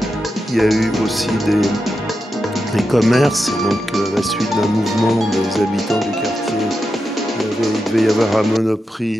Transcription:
Already playing: G#1 B2 G#3 A#3 D#4 G#4 A#4 B4 F5, riser
0.02 snare, closed hi-hat, tambourine
0.13 G#1 D#4 G#4 A#4 B4 D#5, closed hi-hat
0.25 cross-stick, open hi-hat, tambourine
0.36 snare, closed hi-hat, tambourine
0.48 closed hi-hat, tambourine
0.59 G#1 D#4 G#4 A#4 B4 F5, cross-stick, closed hi-hat, tambourine
0.71 open hi-hat, tambourine
0.82 closed hi-hat, tambourine
0.93 G#1 B2 G#3 D#4 F4 G#4 A#4 B4 D#5 F5, snare, closed hi-hat, tambourine
1.05 closed hi-hat, tambourine
1.17 open hi-hat, tambourine
1.29 G#1 D#4 G#4 A#4 B4 F5, cross-stick, snare, closed hi-hat, tambourine
1.40 G#1 D#4 G#4 A#4 B4 F5, closed hi-hat, tambourine
1.52 closed hi-hat
1.62 B2 G#3 F#4, snare, open hi-hat, tambourine
1.75 closed hi-hat, tambourine
1.86 snare, closed hi-hat, tambourine
1.98 G#1 D#4 G#4 A#4 B4 D#5, closed hi-hat
2.09 cross-stick, open hi-hat, tambourine
2.21 closed hi-hat, tambourine
2.32 B2 G#3 A#3 D#4, closed hi-hat, tambourine
2.44 G#2 D#4 G#4 A#4 B4 F5, cross-stick, closed hi-hat, tambourine
2.55 B2 G#3 A#3 D#4, snare, open hi-hat, tambourine
2.67 closed hi-hat, tambourine
2.77 A#1 D3 F3 A#3 D4 F4 A#4 D5 F5, kick, snare, closed hi-hat, tambourine
2.90 closed hi-hat, tambourine
3.02 snare, open hi-hat, tambourine
3.13 A#1 D4 F4 A#4 D5 G#5 D6, closed hi-hat, tambourine
3.25 A#1 D4 F4 A#4 D5 G#5, kick, snare, closed hi-hat, tambourine
3.36 closed hi-hat
3.47 D3 F3 A#3 F4 D6, snare, open hi-hat, tambourine
3.59 D6, closed hi-hat, tambourine
3.71 D6, kick, snare, closed hi-hat, tambourine
3.82 A#1 D4 F4 A#4 D5 F5, closed hi-hat
3.94 D6, snare, open hi-hat, tambourine
4.06 closed hi-hat, tambourine
4.17 kick, snare, closed hi-hat, tambourine
4.29 A#1 D4 F4 A#4 D5 G#5, closed hi-hat, tambourine
4.40 snare, open hi-hat, tambourine
4.52 A#5, closed hi-hat, tambourine
4.62 A#1 D3 F3 A#3 G#4 A#4, kick, snare, closed hi-hat, tambourine
4.75 closed hi-hat, tambourine
4.86 A#5, snare, open hi-hat, tambourine
4.98 A#1 D4 F4 A#4 D5 G#5 A#5, closed hi-hat, tambourine
5.09 A#1 D4 D5, kick, snare, closed hi-hat, tambourine
5.21 G#5, closed hi-hat
5.31 D3 F3 A#3 A#4, snare, open hi-hat, tambourine
5.44 closed hi-hat, tambourine
5.55 kick, snare, closed hi-hat, tambourine
5.67 A#1 D4 F4 A#4 D5 F5, closed hi-hat
5.79 snare, open hi-hat, tambourine
5.89 D3 F3 A#3 F4 F5, closed hi-hat, tambourine
6.02 kick, snare, closed hi-hat, tambourine
6.13 A#1 D4 F4 A#4 D5 F5 G#5, closed hi-hat, tambourine
6.25 snare, open hi-hat, tambourine
6.36 closed hi-hat, tambourine
6.47 F1 D#3 G#3 B3 D#4 F4 G#4 D#5, kick, snare, closed hi-hat, tambourine
6.59 snare, closed hi-hat, tambourine
6.71 snare, open hi-hat, tambourine
6.82 F1 D#4 F4 G#4 B4 F5, snare, closed hi-hat, tambourine
6.94 F1 F4 F5, kick, snare, closed hi-hat, tambourine
7.05 snare, closed hi-hat
7.16 D#3 G#3 B3 F4, snare, open hi-hat, tambourine
7.29 snare, closed hi-hat, tambourine
7.40 kick, snare, closed hi-hat, tambourine
7.52 F1 D#4 F4 G#4 B4 D#5, snare, closed hi-hat
7.63 snare, open hi-hat, tambourine
7.75 snare, closed hi-hat, tambourine
7.86 kick, snare, closed hi-hat, tambourine
7.98 F1 D#4 F4 G#4 B4 F5, snare, closed hi-hat, tambourine
8.09 snare, open hi-hat, tambourine
8.21 snare, closed hi-hat, tambourine
8.31 F1 D#3 G#3 B3 D#4 F4 G#4 B4 D#5, kick, snare, closed hi-hat, tambourine
8.44 snare, closed hi-hat, tambourine

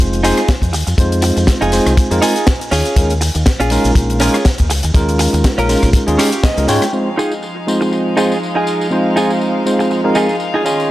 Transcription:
Already playing: G#3 C4 D#4 F4 C5
0.00 F1, closed hi-hat, tambourine
0.13 closed hi-hat, shaker
0.23 G#3 C4 D#4 F4 G#4 C5, open hi-hat, tambourine, shaker
0.37 cross-stick, closed hi-hat, tambourine, shaker
0.48 kick, snare, closed hi-hat, tambourine, shaker
0.62 F2, kick, closed hi-hat, shaker
0.73 D#2, muted clean electric guitar stroke, open hi-hat, tambourine, shaker
0.87 F2, muted clean electric guitar stroke, closed hi-hat, tambourine, shaker
0.97 F2 G#3 C4 D#4 F4 C5, kick, closed hi-hat, tambourine, shaker
1.12 closed hi-hat, shaker
1.22 muted clean electric guitar stroke, open hi-hat, tambourine, shaker
1.36 F2, muted clean electric guitar stroke, closed hi-hat, tambourine, shaker
1.47 muted clean electric guitar stroke, kick, snare, closed hi-hat, tambourine, shaker
1.61 F1 D#4 F4 G#4, closed hi-hat, shaker
1.72 G#3 C4 D#4 F4 C5, open hi-hat, tambourine, shaker
1.86 C2, cross-stick, closed hi-hat, tambourine, shaker
1.97 kick, closed hi-hat, tambourine, shaker
2.11 F2 G#3 C4 D#4 F4 A#4, closed hi-hat, shaker
2.22 D#4 F4 G#4, open hi-hat, tambourine, shaker
2.36 closed hi-hat, tambourine, shaker
2.47 kick, snare, closed hi-hat, tambourine, shaker
2.61 closed hi-hat, shaker
2.71 D#2 C#4 F4 G#4, open hi-hat, tambourine, shaker
2.85 closed hi-hat, tambourine, shaker
2.96 D#2 G#3 C#4 D#4 F4 A#4, kick, closed hi-hat, tambourine, shaker
3.10 closed hi-hat, shaker
3.21 muted clean electric guitar stroke, open hi-hat, tambourine, shaker
3.35 D#2, muted clean electric guitar stroke, closed hi-hat, tambourine, shaker
3.46 muted clean electric guitar stroke, kick, snare, closed hi-hat, tambourine, shaker
3.60 A#1 C#4 F4 G#4, closed hi-hat, shaker
3.70 G#3 C#4 D#4 F4 A#4, open hi-hat, tambourine, shaker
3.84 A#1, closed hi-hat, tambourine, shaker
3.95 A#1, kick, closed hi-hat, tambourine, shaker
4.10 closed hi-hat, shaker
4.20 G#3 C#4 D#4 F4 G#4 A#4, open hi-hat, tambourine, shaker
4.34 cross-stick, closed hi-hat, tambourine, shaker
4.45 kick, snare, closed hi-hat, tambourine, shaker
4.58 D#2, kick, closed hi-hat, shaker
4.70 C#2, muted clean electric guitar stroke, open hi-hat, tambourine, shaker
4.83 D#2, muted clean electric guitar stroke, closed hi-hat, tambourine, shaker
4.94 D#2 G#3 C#4 D#4 F4 A#4, kick, closed hi-hat, tambourine, shaker
5.09 closed hi-hat, shaker
5.19 muted clean electric guitar stroke, open hi-hat, tambourine, shaker
5.33 D#2, muted clean electric guitar stroke, closed hi-hat, tambourine, shaker
5.44 muted clean electric guitar stroke, kick, snare, closed hi-hat, tambourine, shaker
5.58 A#1 C#4 F4 A#4, closed hi-hat, shaker
5.69 G#3 C#4 D#4 F4 A#4, open hi-hat, tambourine, shaker
5.83 A#1, kick, cross-stick, closed hi-hat, tambourine, shaker
5.93 kick, closed hi-hat, tambourine, shaker
6.07 D#2 G#3 C#4 D#4 F4 G#4, closed hi-hat, shaker
6.19 C#4 F4 G4, open hi-hat, tambourine, shaker
6.32 closed hi-hat, tambourine, shaker
6.43 D#5, kick, snare, closed hi-hat, tambourine, shaker
6.57 C#2 G#3 C#4 D#4 F4 A#4, closed hi-hat, shaker
6.68 G#2 G#3 C#4 D#4 F4 C#5 G5, muted clean electric guitar stroke, open hi-hat, tambourine, shaker
6.82 muted clean electric guitar stroke, cross-stick, closed hi-hat, tambourine, shaker
6.93 F3 G#3 C4 D#4 F4 C5 F5, tambourine
7.17 D#4 F4 G#4, tambourine
7.32 tambourine
7.42 muted clean electric guitar stroke, tambourine
7.67 G#3 C4 D#4 F4 C5, tambourine
7.81 muted clean electric guitar stroke, tambourine
7.92 muted clean electric guitar stroke, tambourine
8.17 G#3 C4 D#4 F4 G#4 C5, tambourine
8.32 tambourine
8.43 tambourine
8.55 D#4 F4 G#4
8.67 tambourine
8.81 tambourine
8.90 G#3 C4 D#4 F4 C5, tambourine
9.16 D#4 F4 G#4, tambourine
9.30 tambourine
9.41 muted clean electric guitar stroke, tambourine
9.65 G#3 C4 D#4 F4 C5, tambourine
9.79 muted clean electric guitar stroke, tambourine
9.90 muted clean electric guitar stroke, tambourine
10.04 G#3 C4 D#4 F4 A#4
10.15 D#4 F4 G#4, tambourine
10.29 tambourine
10.40 tambourine
10.54 D#4 F4 G#4
10.65 D#3 G#3 C#4 D#4 F4 G#4, tambourine
10.80 tambourine

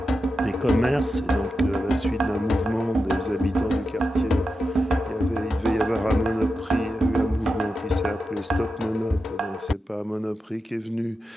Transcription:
0.08 bombo low, djembe slap, djembe tone
0.24 cowbell, djembe slap, djembe tone
0.39 bombo rim, djembe tone
0.54 bombo rim, cowbell, djembe tone
0.69 bombo rim, bombo low, cowbell, djembe slap, djembe tone, djembe bass
0.84 bombo rim, djembe slap
0.98 bombo rim, cowbell, djembe slap, djembe tone
1.13 djembe slap, djembe tone
1.15 djembe tone
1.29 bombo rim, bombo low, cowbell, djembe slap, djembe tone
1.45 bombo rim, cowbell
1.59 djembe tone, djembe bass
1.74 bombo rim, cowbell, djembe slap, djembe tone
1.89 bombo low, djembe slap, djembe tone
2.04 cowbell, djembe tone
2.20 bombo rim, djembe tone
2.35 cowbell, djembe slap, djembe tone
2.50 bombo rim, bombo low, cowbell, djembe slap, djembe bass
2.66 bombo rim
2.80 bombo rim, cowbell, djembe slap
2.95 djembe slap, djembe tone
3.10 bombo rim, bombo low, cowbell, djembe slap, djembe tone
3.25 bombo rim, cowbell
3.40 djembe tone, djembe bass
3.55 bombo rim, cowbell, djembe tone
3.70 bombo low, djembe slap, djembe tone
3.86 cowbell
4.00 bombo rim, djembe tone
4.15 cowbell, djembe slap, djembe tone
4.31 bombo rim, bombo low, cowbell, djembe slap, djembe tone, djembe bass
4.47 bombo rim
4.60 bombo rim, cowbell, djembe tone
4.75 djembe slap, djembe tone
4.90 bombo rim, bombo low, cowbell, djembe slap, djembe tone
5.06 bombo rim, cowbell
5.20 djembe tone, djembe bass
5.35 bombo rim, cowbell, djembe tone
5.50 bombo low, djembe slap
5.65 cowbell, djembe slap
5.80 bombo rim, djembe slap
5.95 cowbell, djembe slap, djembe tone
6.10 bombo low, cowbell, djembe slap, djembe tone, djembe bass
6.26 bombo rim, djembe slap
6.41 cowbell, djembe tone
6.56 bombo rim, djembe tone
6.70 bombo rim, bombo low, cowbell, djembe slap, djembe tone
6.86 cowbell
7.01 djembe tone, djembe bass
7.15 bombo rim, cowbell, djembe tone
7.30 bombo low, djembe bass
7.46 cowbell, djembe slap, djembe bass
7.60 bombo rim, djembe slap
7.76 bombo rim, cowbell, djembe slap
7.90 bombo low, cowbell, djembe slap, djembe bass
8.05 bombo rim, djembe tone
8.20 bombo rim, cowbell, djembe slap
8.37 djembe slap
8.50 bombo rim, bombo low, cowbell, djembe bass
8.65 cowbell
8.81 bombo rim, djembe slap
8.95 cowbell
9.10 bombo low, djembe slap, djembe bass
9.24 cowbell, djembe slap
9.39 bombo rim
9.54 cowbell
9.69 bombo low, cowbell

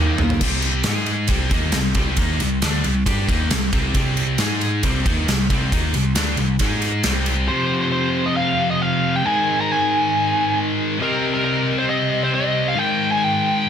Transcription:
Already playing: D#2
0.00 D#3 A#3 D#4 A#4 F5
0.18 D#2 D#3 A#3, floor tom
0.30 floor tom
0.41 C2 C3 G3 C4, kick, crash
0.62 ride
0.83 G#2 G#3, snare, ride
0.88 D#4 G#4
1.06 ride
1.28 C2 C3 G3 C4, kick, ride
1.50 D#2 D#3 A#3 D#4, kick, ride
1.72 C2 C3 G3, snare, ride
1.94 C2 C3 G3 C4, kick, ride
2.17 D#2 D#3 A#3 D#4, kick, ride
2.39 C2 C3 G3, ride
2.62 D2 D3 A3 D4, snare, ride
2.84 C2 C3 G3, ride
3.06 G2 G3 D4 G4, kick, ride
3.28 D#2 D#3 A#3 D#4, kick, ride
3.50 C2 C3 G3, snare, ride
3.72 C2 C3 G3 C4, kick, ride
3.94 C2 C3 G3 C4, kick, ride
4.17 ride
4.38 G#2 G#3 D#4 G#4, snare, ride
4.61 ride
4.83 C2 C3 G3 C4, kick, ride
5.05 D#2 D#3 A#3 D#4, kick, ride
5.27 C2 C3 G3, snare, ride
5.49 C2 C3 G3 C4, kick, ride
5.72 D#2 D#3 A#3 D#4, kick, ride
5.93 C2 C3 G3, ride
6.15 D2 D3 A3 D4, snare, ride
6.37 C2 C3 G3, ride
6.59 G#2 G#3 D#4 G#4, kick, ride
6.82 ride
7.03 C2 C3 G3 C4, snare, ride
7.26 ride
7.48 F2 C3 F3 C4 G4 C5
7.82 C5
7.92 C5
8.26 D#5
8.37 F5
8.71 D#5
8.82 F5
9.16 G5
9.24 G#2 D#3 G#3 D#4 A#4 G#5
9.61 A#5
9.72 G#5
10.99 C3 G3 C4 G4 A#4 D#5
11.34 A#4
11.45 A#4
11.78 C5
11.90 D#5
12.24 C5
12.35 D#5
12.68 F5
12.75 G#2 D#3 G#3 D#4 A#4 G5
13.12 G#5
13.24 G5

